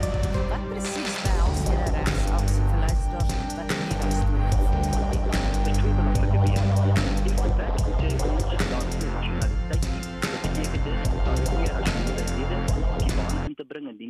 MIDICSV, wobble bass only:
0, 0, Header, 1, 2, 480
1, 0, Start_track
1, 0, Key_signature, -2, "minor"
1, 0, Tempo, 408163
1, 1475, Time_signature, 4, 2, 24, 8
1, 15847, End_track
2, 0, Start_track
2, 0, Title_t, "Wobble bass"
2, 0, Program_c, 0, 39
2, 1474, Note_on_c, 0, 31, 94
2, 1697, Note_off_c, 0, 31, 0
2, 1954, Note_on_c, 0, 33, 99
2, 2417, Note_off_c, 0, 33, 0
2, 5314, Note_on_c, 0, 31, 97
2, 5537, Note_off_c, 0, 31, 0
2, 5793, Note_on_c, 0, 33, 98
2, 6256, Note_off_c, 0, 33, 0
2, 7234, Note_on_c, 0, 43, 100
2, 8177, Note_off_c, 0, 43, 0
2, 8674, Note_on_c, 0, 31, 95
2, 8897, Note_off_c, 0, 31, 0
2, 8915, Note_on_c, 0, 29, 97
2, 9137, Note_off_c, 0, 29, 0
2, 9154, Note_on_c, 0, 29, 98
2, 9377, Note_off_c, 0, 29, 0
2, 9635, Note_on_c, 0, 31, 100
2, 10097, Note_off_c, 0, 31, 0
2, 12994, Note_on_c, 0, 29, 94
2, 13217, Note_off_c, 0, 29, 0
2, 13474, Note_on_c, 0, 31, 97
2, 13937, Note_off_c, 0, 31, 0
2, 14915, Note_on_c, 0, 29, 96
2, 15377, Note_off_c, 0, 29, 0
2, 15847, End_track
0, 0, End_of_file